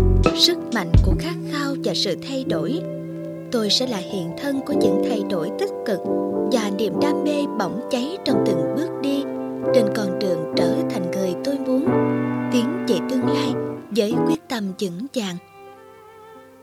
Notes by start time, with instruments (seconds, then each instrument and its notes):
Already playing: sub bass F#1, upright piano E3 G3 B3 D4 G4, nylon-string guitar F#4
0.23 nylon-string guitar E4, cross-stick, closed hi-hat
0.72 closed hi-hat
0.94 sub bass F1, kick, closed hi-hat
1.11 upright piano E3 E4 G4
1.16 upright piano D5
2.46 upright piano E3 E4 G4
2.52 upright piano D5
3.64 upright piano D5 G5
3.84 upright piano E5 A5
4.09 upright piano F#5 B5
4.28 upright piano E5 A5
4.54 upright piano D5 G5
4.71 upright piano G3 D4 F4
4.77 upright piano A4
4.83 upright piano B4
6.04 upright piano G3 D4 F4
6.10 upright piano B4
6.30 upright piano G3 D4 F4
6.35 upright piano A4
6.94 upright piano G3 D4 F4
7.00 upright piano B4
8.28 upright piano C3 C4 E4
8.34 upright piano A4
9.62 upright piano C3 C4 E4
9.68 upright piano C5
10.53 upright piano C3 C4 E4
10.58 upright piano A4
11.86 upright piano B2 B3 D4
11.92 upright piano A4
13.21 upright piano B2 B3 D4
13.27 upright piano A4
13.47 upright piano B2 B3 D4
13.52 upright piano A4
14.11 upright piano E3 B3 D4
14.16 upright piano G#4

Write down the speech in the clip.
sức mạnh của khát khao và sự thay đổi. Tôi sẽ là hiện thân của những thay đổi tích cực và niềm đam mê bỏng cháy trong từng bước đi trên con đường trở thành người tôi muốn, tiến về tương lai với quyết tâm vững vàng